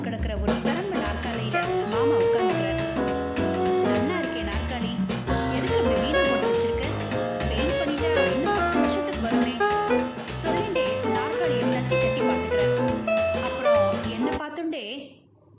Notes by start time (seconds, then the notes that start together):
0.19 kick
0.36 kick
0.47 snare, hi-hat pedal
0.65 snare
0.75 C#2, ride
0.94 A#3 D#4 G#4 C#5, snare
1.04 D#2, hi-hat pedal, ride
1.15 snare
1.23 snare, ride
1.33 B1, ride
1.51 F4, muted upright bass stroke, ride
1.62 A#1 F#4, hi-hat pedal, ride
1.80 G#4, ride
1.91 G#1 A#4, ride
2.20 A#1, hi-hat pedal, ride
2.38 F#4, muted upright bass stroke, ride
2.49 B1 E4, snare, ride
2.68 kick
2.78 C#2, hi-hat pedal, ride
2.96 G#3 C#4 F#4 B4, ride
3.07 E2, ride
3.36 F#2 G#3 C#4 E4 F#4 B4, hi-hat pedal, ride
3.54 F#4, ride
3.65 G#2, ride
3.83 B3 E4 G#4 A#4 D#5, snare
3.94 F#2, hi-hat pedal, ride
4.14 E4
4.23 E2, ride
4.41 kick
4.51 D#2, hi-hat pedal, ride
4.69 ride
4.81 C#2, high tom
4.98 high tom
5.09 B1, snare, hi-hat pedal
5.27 C3 F4 A#4 C#5, kick, crash
5.38 D#2
5.55 snare
5.66 F2 A#4, hi-hat pedal, ride
5.84 A#3 D#4 G#4 C5, kick, ride
5.96 C#2, snare, ride
6.14 C#5, kick
6.25 A#1 G#3 C#4 F#4 C#5, hi-hat pedal, ride
6.42 A#4, snare
6.54 F#1, snare, ride
6.71 kick
6.82 G#1, hi-hat pedal, ride
7.00 ride
7.11 A#1 A#3 D#4 G#4 C5, ride
7.40 C#2, hi-hat pedal, ride
7.57 C5, snare, ride
7.69 D#2 C#5, ride
7.86 F4, snare
7.97 F2 A#4, hi-hat pedal, ride
8.15 F#3 C4 F4 G#4 C#5, ride
8.26 C#2 C5, ride
8.44 G#4, snare
8.55 D#2 F4, hi-hat pedal, ride
8.72 B3 D4 F4 G#4, snare, ride
8.84 E2, ride
9.12 D2, hi-hat pedal, ride
9.23 snare
9.30 B3 D4 F4 G#4, muted upright bass stroke, snare, ride
9.41 F2, ride
9.60 G#4
9.70 E2, hi-hat pedal, ride
9.88 B3 E4 A4 B4 C5, ride
9.99 A1, ride
10.17 muted upright bass stroke, snare
10.28 B1, hi-hat pedal, ride
10.45 G3 C4 F4 A4, snare, ride
10.56 A1, ride
10.76 C5
10.85 G1, hi-hat pedal, ride
11.03 A3 D4 G4 A4, ride
11.14 A1, ride
11.32 B4, ride
11.43 B1, hi-hat pedal, ride
11.61 B3 E4 A4 C5, snare, ride
11.72 C2, ride
11.89 C5, snare, ride
12.01 D2, hi-hat pedal, ride
12.18 B3 E4 A4 C5, ride
12.30 E2, ride
12.51 B4
12.58 B2, hi-hat pedal, ride
12.76 B3 E4 A4 C5, ride
12.88 A2, ride
13.08 E5
13.17 F2, hi-hat pedal, ride
13.34 C5, snare, ride
13.45 E2, ride
13.65 D5
13.74 G2, hi-hat pedal, ride
13.92 snare, ride
14.03 A2, ride
14.21 A3 D4 G4 B4
14.32 E2, hi-hat pedal, ride